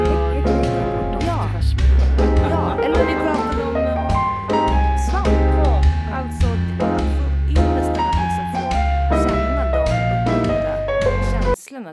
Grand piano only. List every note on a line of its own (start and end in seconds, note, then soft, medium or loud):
0.00 1.18 G#4 medium
0.44 1.17 G#3 medium
0.44 1.17 C4 medium
0.44 1.17 C#4 medium
0.44 1.18 F4 medium
2.18 2.90 G#3 medium
2.18 2.91 C4 medium
2.18 2.91 D#4 medium
2.18 2.91 G4 medium
2.78 2.95 A#4 medium
2.94 3.30 G#3 medium
2.94 3.30 C4 medium
2.94 3.30 D#4 medium
2.94 3.30 G4 medium
2.99 3.35 C5 medium
3.38 3.54 A4 medium
3.57 3.73 A#4 medium
3.75 3.92 D#5 medium
3.96 4.12 G5 medium
4.14 4.51 C6 medium
4.48 4.65 G#3 medium
4.48 4.66 C4 medium
4.48 4.66 D#4 medium
4.48 4.66 G4 medium
4.53 4.69 A#5 loud
4.72 6.39 G#5 medium
5.25 5.61 G#3 medium
5.25 5.61 C4 medium
5.25 5.61 D#4 medium
5.25 5.62 G4 medium
6.79 6.96 G#3 medium
6.79 6.96 C4 medium
6.79 6.96 D#4 medium
6.79 6.97 F4 medium
7.56 7.92 G#3 medium
7.56 7.92 C4 medium
7.56 7.92 D#4 medium
7.56 7.92 F4 medium
7.99 8.15 A#5 medium
8.17 8.54 G#5 medium
8.55 8.71 G5 medium
8.74 9.11 F5 medium
9.10 9.27 G3 medium
9.10 9.27 A#3 medium
9.10 9.27 D#4 medium
9.10 9.27 E4 medium
9.10 9.29 D#5 medium
9.33 9.70 E5 medium
9.73 9.88 D#5 medium
9.91 10.27 F5 medium
10.26 10.42 G3 medium
10.26 10.42 A#3 medium
10.26 10.43 D#4 medium
10.26 10.43 E4 medium
10.26 10.45 E5 medium
10.49 10.85 D#5 medium
10.88 11.04 C#5 medium
11.06 11.43 C5 medium
11.45 11.54 B4 medium